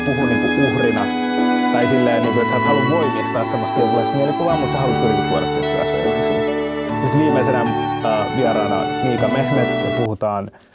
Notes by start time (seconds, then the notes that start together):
Already playing: E2 G#4 G#5
0.20 B3 D4 E4
0.98 B4 F#5
1.38 B3 D4 E4
1.82 E5
2.24 A2 F#4 B5
2.64 A3 C#4 E4
3.03 A5
3.39 E4 G5
3.75 A3 C#4 E4 G4
4.13 E4
4.50 D2 F#4 F#5
4.88 A3 D4 F#4 G4
5.26 A4
5.63 E5
6.04 A3 D4 F#4
6.47 D5
6.89 A2 F#4 A5
7.28 A3 D4 F#4
7.66 G5
8.03 A4 F#5
8.42 A3 D4 F#4 G4
8.80 A4
9.18 B1 B4 E5
9.55 A3 D4 F#4 G4
9.92 F#4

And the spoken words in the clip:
puhua niinku uhrina, tai silleen, niinku, että sä et halua voimistaa semmoista tietynlaista mielikuvaa, mutta sä haluat kuitenkin tuoda tiettyä asioita esiin. Sitten viimeisenä äh, vieraana on Miika Mehmet, ja puhutaan